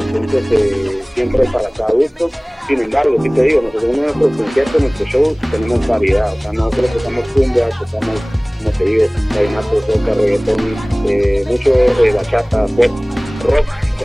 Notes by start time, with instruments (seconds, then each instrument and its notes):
Already playing: tine electric piano F#2 A#3 C#4 D#4 G#4
1.23 tine electric piano F#2 A#3 C#4 D#4 F#4
3.17 tine electric piano D#3 A#3 C#4 E4 G4
4.14 tine electric piano D#3 A#3 C#4 E4 G4
4.47 snare
4.66 snare
4.79 fingered electric bass G#1, kick, closed hi-hat
4.98 closed hi-hat
5.12 closed hi-hat
5.30 closed hi-hat
5.43 fingered electric bass D#2, snare, closed hi-hat
5.63 closed hi-hat
5.73 tine electric piano A#3 C4 D#4 G4, kick, closed hi-hat
5.93 closed hi-hat
6.07 fingered electric bass D2, kick, closed hi-hat
6.28 closed hi-hat
6.41 closed hi-hat
6.59 kick, closed hi-hat
6.72 fingered electric bass C2, tine electric piano C5, snare, closed hi-hat
6.91 tine electric piano A#4, closed hi-hat
7.04 fingered electric bass G1, tine electric piano G#4, closed hi-hat
7.24 tine electric piano G4, closed hi-hat
7.37 fingered electric bass F1, kick, closed hi-hat
7.56 closed hi-hat
7.71 closed hi-hat
7.89 closed hi-hat
8.02 fingered electric bass A1, snare, closed hi-hat
8.21 closed hi-hat
8.34 kick, closed hi-hat
8.53 closed hi-hat
8.66 fingered electric bass F1, kick, closed hi-hat
8.87 closed hi-hat
8.98 tine electric piano F4, closed hi-hat
9.17 tine electric piano D#4, kick, closed hi-hat
9.30 fingered electric bass C2, tine electric piano F4, snare, closed hi-hat
9.50 tine electric piano G4, snare, closed hi-hat
9.63 tine electric piano A4, closed hi-hat
9.82 tine electric piano C5, closed hi-hat
9.94 fingered electric bass A#1, tine electric piano A3 C4 D4 F4, kick, closed hi-hat
10.13 closed hi-hat
10.27 closed hi-hat
10.45 closed hi-hat
10.58 fingered electric bass A1, snare, closed hi-hat
10.78 closed hi-hat
10.90 tine electric piano A3 C4 D4 F4, kick, closed hi-hat
11.09 closed hi-hat
11.23 fingered electric bass C2, kick, closed hi-hat
11.43 closed hi-hat
11.56 closed hi-hat
11.74 kick, closed hi-hat
11.87 fingered electric bass A#1, snare, closed hi-hat
12.06 closed hi-hat
12.19 fingered electric bass A1, closed hi-hat
12.38 closed hi-hat
12.51 fingered electric bass A#1, tine electric piano A3 C4 C#4, kick, closed hi-hat
12.55 tine electric piano G4
12.61 tine electric piano D4
12.70 closed hi-hat
12.85 closed hi-hat
13.03 closed hi-hat
13.17 fingered electric bass G1, snare, closed hi-hat
13.36 closed hi-hat
13.49 kick, closed hi-hat
13.67 closed hi-hat
13.82 fingered electric bass A1, kick, closed hi-hat